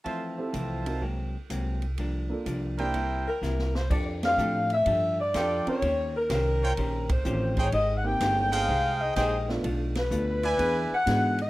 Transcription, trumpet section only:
X:1
M:4/4
L:1/8
Q:"Swing" 1/4=126
K:F
V:1 name="Trumpet section"
[Fcea]4 z4 | z3 [EBcg]3 z2 | z6 [FAdg]2 | z3 [Fc_dg] z3 [_E_Acg] |
z3 [_E_Acg]3 [EAcg] z | z3 [E=Bd_a]3 z2 |]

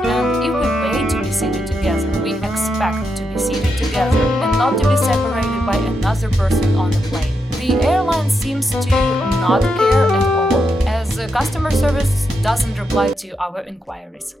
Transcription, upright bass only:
X:1
M:4/4
L:1/8
Q:"Swing" 1/4=201
K:G
V:1 name="Upright bass" clef=bass
A,,,4 D,,2 F,,,2 | G,,,4 D,,2 A,,2 | D,,4 G,,,4 | [K:C] C,,2 B,,,2 B,,2 A,,2 |
G,,2 D,,2 C,, z _B,,,2 | A,,,2 F,,,2 G,,,2 A,,,2 | B,,,2 D,,2 E,,2 ^G,,2 | A,,2 G,,2 C,2 B,,2 |
A,,2 G,,2 F,,2 E,,2 | D,,2 C,,2 A,,,2 F,,,2 | G,,,2 A,,,2 B,,,2 D,,2 |]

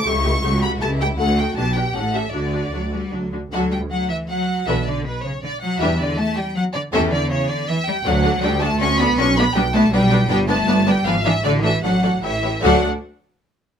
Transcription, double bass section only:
X:1
M:3/4
L:1/8
Q:1/4=158
K:D
V:1 name="Double bass section" clef=bass
C,,2 C,,2 C,,2 | D,,2 B,,,2 A,,,2 | D,,2 D,,2 D,,2 | D,,2 z4 |
B,,,2 z4 | E,,2 z4 | E,,2 z4 | D,,2 D,,2 D,,2 |
B,,,2 B,,,2 B,,,2 | G,,,2 G,,,2 ^G,,,2 | A,,,2 A,,,2 A,,,2 | D,, z4 z |]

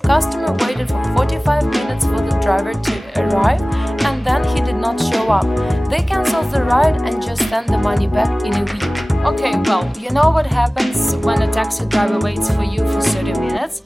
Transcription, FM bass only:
X:1
M:4/4
L:1/16
Q:1/4=106
K:F#dor
V:1 name="FM bass" clef=bass
F,,,2 z F,, z B,,, z A,,, A,,,2 C,,2 z A,,, E,,, ^E,,, | F,,, z2 A,,,2 z F,,,2 F,,,2 z2 A,,,2 E,,,2- | E,,,2 z E,, z D,, z G,,, F,,,2 F,,,2 z G,,, E,,, D,,, | E,,, z2 F,,,2 z G,,,2 F,,,2 z2 F,,,2 ^E,,,2 |
F,,,2 z F,, z B,,, z A,,, A,,,2 C,,2 z A,,, E,,, ^E,,, | F,,, z2 A,,,2 z F,,,2 F,,,2 z2 A,,,2 E,,,2 |]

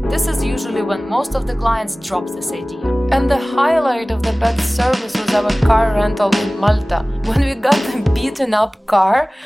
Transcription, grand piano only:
X:1
M:4/4
L:1/8
Q:"Swing 16ths" 1/4=86
K:F#m
V:1 name="Grand piano"
[F,,A,CEG] [F,,A,CEG] [F,,A,CEG]4 [F,,A,CEG] [F,,A,CEG] | [B,CFB] [B,CFB] [B,CFB]4- [B,CFB] [B,CFB] | [F,,A,CEG] [F,,A,CEG] [F,,A,CEG]4 [F,,A,CEG] [F,,A,CEG] |]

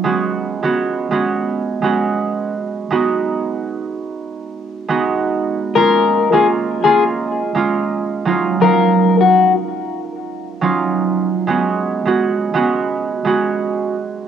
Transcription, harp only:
X:1
M:4/4
L:1/16
Q:"Swing 16ths" 1/4=84
K:Dbmix
V:1 name="Harp"
[A,CDG]3 [A,CDG]3 [A,CDG]3 z [A,CDG]4 z2 | [A,CEG]8- [A,CEG] z2 [A,CEG]4 z | [A,B,DF]3 [A,B,DF]3 [A,B,DF]3 z [A,B,DF]4 [G,DEF]2 | [G,DEf]8- [G,DEf] z2 [G,DEF]4 z |
[A,CDG]3 [A,CDG]3 [A,CDG]3 z [A,CDG]4 z2 |]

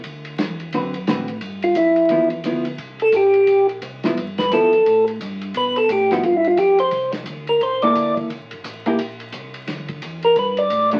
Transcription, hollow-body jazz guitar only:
X:1
M:4/4
L:1/8
Q:"Swing" 1/4=174
K:Gmix
V:1 name="Hollow-body jazz guitar"
z4 [D,C^FB] z [D,CFB] z | z4 [F,B,E] z [F,B,E] z | z6 z [F,B,E] | z2 [F,B,E] z4 z |
z3 [F,B,E] z4 | z4 z [_B,EA]3 | z3 [^A,EG] z4 | z6 z [^F,A,D] |]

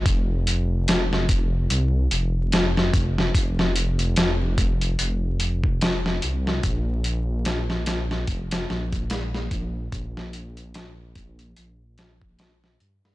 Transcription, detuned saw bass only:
X:1
M:4/4
L:1/16
Q:"Swing 16ths" 1/4=73
K:Bbdor
V:1 name="Detuned saw bass" clef=bass
F,,,8 C,,2 F,,,4 F,,,2 | F,,,8 F,,,6 C,,2 | B,,,8 F,,,2 B,,,4 B,,,2 | B,,,8 B,,,6 G,, G,, |]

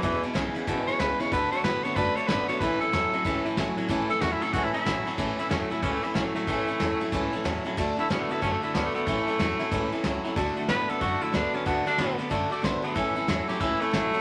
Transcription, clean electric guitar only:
X:1
M:4/4
L:1/8
Q:"Swing" 1/4=185
K:A
V:1 name="Clean electric guitar" clef=bass
[E,,B,,] [E,,B,,] [E,,C,] [E,,C,] [E,,B,,] [E,,B,,] [E,,C,] [E,,C,] | [D,A,] [D,A,] [D,B,] [D,B,] [D,A,] [D,A,] [D,B,] [D,B,] | [A,,E,] [A,,E,] [A,,F,] [A,,F,] [A,,E,] [A,,E,] [A,,F,] [A,,F,] | [A,,E,] [A,,E,] [A,,F,] [A,,F,] [A,,E,] [A,,E,] [A,,F,] [A,,F,] |
[A,,E,] [A,,E,] [A,,F,] [A,,F,] [A,,E,] [A,,E,] [A,,F,] [A,,F,] | [A,,E,] [A,,E,] [A,,F,] [A,,F,] [A,,E,] [A,,E,] [A,,F,] [A,,F,] | [D,A,] [D,A,] [D,B,] [D,B,] [D,A,] [D,A,] [D,B,] [D,B,] | [A,,E,] [A,,E,] [A,,F,] [A,,F,] [A,,E,] [A,,E,] [A,,F,] [A,,F,] |
[D,A,] [D,A,] [D,B,] [D,B,] [D,A,] [D,A,] [D,B,] [D,B,] | [D,A,] [D,A,] [D,B,] [D,B,] [D,A,] [D,A,] [D,B,] [D,B,] | [A,,E,] [A,,E,] [A,,F,] [A,,F,] [A,,E,] [A,,E,] [A,,F,] [A,,F,] |]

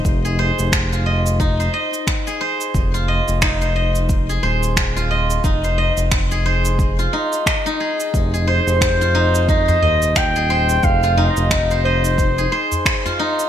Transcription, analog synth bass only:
X:1
M:4/4
L:1/16
Q:"Swing 16ths" 1/4=89
K:Fm
V:1 name="Analog synth bass" clef=bass
F,,,3 F,,,6- F,,, z6 | F,,,3 F,,,6- F,,, E,,,6 | F,,,3 F,,,6- F,,, z6 | F,,,3 F,,,6- F,,, E,,,6 |
F,,,3 F,,,6- F,,, z6 |]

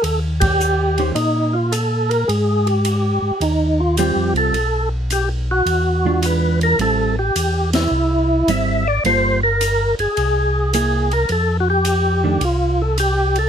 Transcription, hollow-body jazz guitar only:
X:1
M:4/4
L:1/8
Q:"Swing" 1/4=107
K:Eblyd
V:1 name="Hollow-body jazz guitar"
z3 [E,_DGc] z4 | z6 [G,CF]2 | z4 z [=E,^G,DF]3 | [G,C=E] z4 z [G,CE] z |
[G,B,FA] z4 z [B,=E^G] z | z3 [E,A,D] z4 |]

